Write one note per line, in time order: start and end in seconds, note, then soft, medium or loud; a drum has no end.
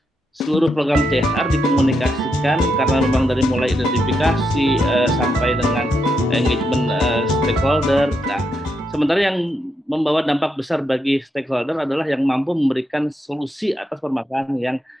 0.40 snare medium
0.53 high tom medium
0.67 mid tom medium
0.95 1.06 D2 medium
0.95 1.50 E4 medium
0.95 1.24 A4 medium
0.95 1.21 E5 medium
0.95 muted steel-string acoustic guitar stroke medium
0.95 kick medium
0.95 shekere medium
1.08 1.30 A1 medium
1.23 1.36 D5 medium
1.23 snare medium
1.23 low agogo medium
1.23 shekere medium
1.37 1.63 C#5 medium
1.37 high conga medium
1.50 1.71 D3 loud
1.50 3.13 E4 medium
1.50 kick medium
1.50 shekere medium
1.63 1.77 B4 medium
1.63 snare medium
1.63 low agogo medium
1.77 1.99 B2 loud
1.77 3.16 A3 medium
1.77 2.60 A4 medium
1.77 muted clean electric guitar stroke medium
1.77 high conga medium
1.77 low conga medium
1.77 shekere medium
1.92 snare medium
1.92 low conga medium
2.04 2.19 G4 medium
2.04 kick medium
2.04 snare medium
2.04 low agogo medium
2.04 shekere medium
2.19 2.45 A4 medium
2.19 high conga medium
2.32 2.54 D3 medium
2.32 shekere medium
2.48 2.60 A4 medium
2.59 3.13 A2 medium
2.59 2.88 A4 medium
2.59 2.87 B4 medium
2.59 kick medium
2.59 snare medium
2.59 low agogo medium
2.59 shekere medium
2.74 high conga medium
2.87 2.98 D2 medium
2.87 3.16 F#4 medium
2.87 3.02 A4 medium
2.87 low conga medium
2.87 shekere loud
3.01 3.12 G#1 loud
3.01 3.15 C#5 medium
3.01 snare medium
3.01 high conga medium
3.01 low agogo medium
3.01 shekere soft
3.13 3.58 G1 medium
3.13 4.22 G2 medium
3.13 muted clean electric guitar stroke medium
3.13 kick loud
3.13 shekere medium
3.42 4.22 D4 medium
3.42 snare medium
3.42 low agogo medium
3.42 shekere medium
3.56 muted clean electric guitar stroke medium
3.56 high conga medium
3.68 3.81 G1 loud
3.68 4.22 B3 medium
3.68 kick medium
3.68 snare soft
3.68 shekere medium
3.84 3.98 B4 medium
3.84 snare medium
3.84 low agogo medium
3.96 4.08 G1 medium
3.96 4.22 G3 medium
3.96 4.22 A4 medium
3.96 4.25 A4 medium
3.96 high conga medium
3.96 low conga medium
3.96 shekere medium
4.10 4.22 G1 medium
4.10 snare medium
4.10 low conga medium
4.24 4.58 A1 loud
4.24 5.33 A2 medium
4.24 4.39 G4 medium
4.24 kick loud
4.24 snare medium
4.24 low agogo medium
4.24 shekere medium
4.39 4.66 A4 medium
4.39 high conga medium
4.50 5.33 E4 medium
4.50 shekere medium
4.67 4.89 A1 medium
4.67 4.79 A4 medium
4.78 5.33 C#4 medium
4.78 5.06 B4 medium
4.78 kick medium
4.78 snare medium
4.78 low agogo medium
4.78 shekere medium
4.95 high conga medium
5.07 5.19 C#2 medium
5.07 7.56 E3 medium
5.07 5.33 G4 medium
5.07 5.22 A4 medium
5.07 snare soft
5.07 low conga medium
5.07 shekere medium
5.22 5.35 C#5 medium
5.22 snare medium
5.22 high conga medium
5.22 low agogo medium
5.22 shekere soft
5.35 5.47 D2 medium
5.35 7.53 D3 medium
5.35 5.62 E5 medium
5.35 kick medium
5.35 shekere medium
5.51 5.72 A1 medium
5.62 6.19 A4 medium
5.62 5.76 D5 medium
5.62 snare medium
5.62 low agogo medium
5.62 shekere medium
5.77 6.03 C#5 medium
5.77 high conga medium
5.91 6.13 D3 medium
5.91 7.54 E4 medium
5.91 kick medium
5.91 shekere medium
6.03 6.17 B4 medium
6.03 snare medium
6.03 low agogo medium
6.18 6.41 B2 loud
6.18 7.56 A3 medium
6.18 6.34 F#4 medium
6.18 muted clean electric guitar stroke medium
6.18 high conga medium
6.18 low conga medium
6.18 shekere medium
6.33 7.01 A4 medium
6.33 snare medium
6.33 low conga medium
6.45 6.59 G4 medium
6.45 kick loud
6.45 snare medium
6.45 low agogo medium
6.45 shekere medium
6.60 6.86 A4 medium
6.60 high conga medium
6.73 6.96 D3 medium
6.73 shekere medium
6.88 7.00 A4 medium
7.00 7.53 A2 medium
7.00 7.29 A4 medium
7.00 7.27 B4 medium
7.00 kick medium
7.00 snare medium
7.00 low agogo medium
7.00 shekere medium
7.16 high conga medium
7.29 7.40 D2 medium
7.29 7.56 F#4 medium
7.29 7.42 A4 medium
7.29 low conga medium
7.29 shekere loud
7.42 7.53 G#1 medium
7.42 7.55 C#5 medium
7.42 snare medium
7.42 high conga medium
7.42 low agogo medium
7.42 shekere soft
7.56 7.98 G1 loud
7.56 8.62 G2 medium
7.56 7.82 E5 medium
7.56 kick medium
7.56 shekere medium
7.83 8.63 D4 medium
7.83 7.96 D5 medium
7.83 snare medium
7.83 low agogo medium
7.83 shekere loud
7.97 8.23 C#5 medium
7.97 high conga medium
7.97 shekere soft
8.11 8.21 G1 medium
8.11 8.63 B3 medium
8.11 kick medium
8.11 shekere medium
8.24 8.37 B4 medium
8.24 snare medium
8.24 low agogo medium
8.37 8.48 G1 medium
8.37 8.62 G3 medium
8.37 8.63 A4 medium
8.37 high conga medium
8.37 low conga medium
8.37 shekere medium
8.52 8.62 E2 medium
8.52 snare medium
8.52 shekere soft
8.65 8.97 A1 loud
8.65 9.71 A2 medium
8.65 8.78 G4 medium
8.65 kick medium
8.65 snare medium
8.65 low agogo medium
8.65 shekere medium
8.78 9.04 A4 medium
8.78 high conga medium
8.93 9.71 E4 medium
8.93 shekere medium
9.05 9.27 A1 medium
9.05 9.18 A4 medium
9.05 snare soft
9.19 9.71 C#4 medium
9.19 9.45 B4 medium
9.19 kick medium
9.19 snare medium
9.19 low agogo medium
9.19 shekere medium
9.33 high conga medium
9.46 9.57 E2 medium
9.46 11.91 E3 medium
9.46 9.71 G4 medium
9.46 9.59 A4 medium
9.46 low conga medium
9.46 shekere loud
9.60 9.73 C#5 medium
9.60 snare medium
9.60 high conga medium
9.60 low agogo medium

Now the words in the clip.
seluruh program CSR dikomunikasikan karena memang dari mulai identifikasi uh, sampai dengan engagement uh, stakeholder. Nah, sementara yang membawa dampak besar bagi stakeholder adalah yang mampu memberikan solusi atas permasalahan yang